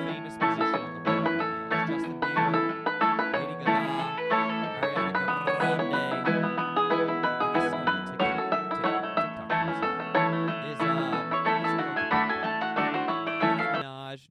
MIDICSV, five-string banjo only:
0, 0, Header, 1, 2, 480
1, 0, Start_track
1, 0, Key_signature, 3, "major"
1, 0, Tempo, 325027
1, 131, Time_signature, 4, 2, 24, 8
1, 20403, End_track
2, 0, Start_track
2, 0, Title_t, "Five-string banjo"
2, 0, Program_c, 0, 105
2, 895, Note_on_c, 0, 69, 98
2, 1086, Note_on_c, 0, 73, 100
2, 1104, Note_off_c, 0, 69, 0
2, 1566, Note_off_c, 0, 73, 0
2, 1584, Note_on_c, 0, 73, 102
2, 1825, Note_off_c, 0, 73, 0
2, 1854, Note_on_c, 0, 71, 86
2, 2063, Note_off_c, 0, 71, 0
2, 2068, Note_on_c, 0, 69, 76
2, 2505, Note_off_c, 0, 69, 0
2, 3281, Note_on_c, 0, 71, 94
2, 3723, Note_off_c, 0, 71, 0
2, 3744, Note_on_c, 0, 69, 88
2, 4226, Note_on_c, 0, 71, 99
2, 4242, Note_off_c, 0, 69, 0
2, 4426, Note_off_c, 0, 71, 0
2, 4443, Note_on_c, 0, 69, 93
2, 4706, Note_on_c, 0, 71, 99
2, 4719, Note_off_c, 0, 69, 0
2, 4920, Note_off_c, 0, 71, 0
2, 4926, Note_on_c, 0, 73, 102
2, 5371, Note_off_c, 0, 73, 0
2, 7127, Note_on_c, 0, 73, 114
2, 7564, Note_off_c, 0, 73, 0
2, 7598, Note_on_c, 0, 71, 103
2, 7796, Note_on_c, 0, 59, 73
2, 8039, Note_off_c, 0, 71, 0
2, 8079, Note_on_c, 0, 73, 94
2, 8262, Note_off_c, 0, 73, 0
2, 8268, Note_on_c, 0, 71, 89
2, 8543, Note_off_c, 0, 71, 0
2, 8549, Note_on_c, 0, 73, 98
2, 8594, Note_off_c, 0, 59, 0
2, 8760, Note_on_c, 0, 71, 85
2, 8767, Note_off_c, 0, 73, 0
2, 9027, Note_on_c, 0, 64, 63
2, 9206, Note_off_c, 0, 71, 0
2, 9219, Note_off_c, 0, 64, 0
2, 9225, Note_on_c, 0, 64, 56
2, 9496, Note_on_c, 0, 59, 62
2, 9692, Note_off_c, 0, 59, 0
2, 9709, Note_on_c, 0, 59, 73
2, 9988, Note_on_c, 0, 68, 87
2, 10182, Note_off_c, 0, 64, 0
2, 10188, Note_on_c, 0, 64, 60
2, 10407, Note_off_c, 0, 59, 0
2, 10453, Note_off_c, 0, 64, 0
2, 10459, Note_on_c, 0, 64, 65
2, 10678, Note_off_c, 0, 68, 0
2, 10683, Note_on_c, 0, 71, 90
2, 10932, Note_on_c, 0, 68, 87
2, 10956, Note_off_c, 0, 71, 0
2, 11143, Note_off_c, 0, 64, 0
2, 11143, Note_on_c, 0, 64, 54
2, 11410, Note_off_c, 0, 64, 0
2, 11410, Note_on_c, 0, 64, 60
2, 11582, Note_off_c, 0, 68, 0
2, 11620, Note_on_c, 0, 71, 105
2, 12074, Note_off_c, 0, 71, 0
2, 12102, Note_on_c, 0, 73, 98
2, 12377, Note_on_c, 0, 69, 60
2, 12555, Note_off_c, 0, 73, 0
2, 12580, Note_on_c, 0, 76, 113
2, 12854, Note_off_c, 0, 64, 0
2, 12860, Note_on_c, 0, 64, 63
2, 13042, Note_off_c, 0, 76, 0
2, 13048, Note_on_c, 0, 73, 106
2, 13338, Note_on_c, 0, 57, 62
2, 13507, Note_off_c, 0, 73, 0
2, 13541, Note_on_c, 0, 76, 99
2, 13796, Note_off_c, 0, 76, 0
2, 14021, Note_off_c, 0, 57, 0
2, 14027, Note_on_c, 0, 57, 63
2, 14290, Note_on_c, 0, 61, 65
2, 14444, Note_off_c, 0, 69, 0
2, 14507, Note_on_c, 0, 69, 88
2, 14725, Note_off_c, 0, 57, 0
2, 14763, Note_on_c, 0, 57, 62
2, 14927, Note_off_c, 0, 64, 0
2, 14946, Note_off_c, 0, 61, 0
2, 14982, Note_on_c, 0, 73, 107
2, 15006, Note_off_c, 0, 69, 0
2, 15229, Note_off_c, 0, 57, 0
2, 15247, Note_on_c, 0, 57, 65
2, 15435, Note_off_c, 0, 73, 0
2, 15453, Note_off_c, 0, 57, 0
2, 15471, Note_on_c, 0, 57, 74
2, 15941, Note_on_c, 0, 64, 57
2, 16210, Note_on_c, 0, 61, 62
2, 16429, Note_on_c, 0, 69, 67
2, 16644, Note_off_c, 0, 64, 0
2, 16706, Note_on_c, 0, 64, 62
2, 16868, Note_off_c, 0, 61, 0
2, 16915, Note_off_c, 0, 57, 0
2, 16921, Note_on_c, 0, 57, 58
2, 17185, Note_off_c, 0, 69, 0
2, 17191, Note_on_c, 0, 69, 60
2, 17357, Note_off_c, 0, 64, 0
2, 17405, Note_on_c, 0, 66, 63
2, 17657, Note_off_c, 0, 57, 0
2, 17663, Note_on_c, 0, 57, 55
2, 17878, Note_on_c, 0, 62, 58
2, 18098, Note_off_c, 0, 66, 0
2, 18145, Note_off_c, 0, 69, 0
2, 18151, Note_on_c, 0, 69, 60
2, 18317, Note_off_c, 0, 57, 0
2, 18352, Note_on_c, 0, 57, 67
2, 18575, Note_off_c, 0, 62, 0
2, 18631, Note_on_c, 0, 66, 58
2, 18802, Note_off_c, 0, 69, 0
2, 18827, Note_off_c, 0, 57, 0
2, 18845, Note_on_c, 0, 57, 65
2, 19088, Note_off_c, 0, 66, 0
2, 19106, Note_on_c, 0, 66, 60
2, 19310, Note_off_c, 0, 66, 0
2, 19316, Note_on_c, 0, 64, 62
2, 19326, Note_off_c, 0, 57, 0
2, 19589, Note_on_c, 0, 57, 59
2, 19800, Note_on_c, 0, 61, 63
2, 20077, Note_on_c, 0, 69, 60
2, 20243, Note_off_c, 0, 57, 0
2, 20285, Note_on_c, 0, 57, 67
2, 20403, Note_off_c, 0, 57, 0
2, 20403, Note_off_c, 0, 61, 0
2, 20403, Note_off_c, 0, 64, 0
2, 20403, Note_off_c, 0, 69, 0
2, 20403, End_track
0, 0, End_of_file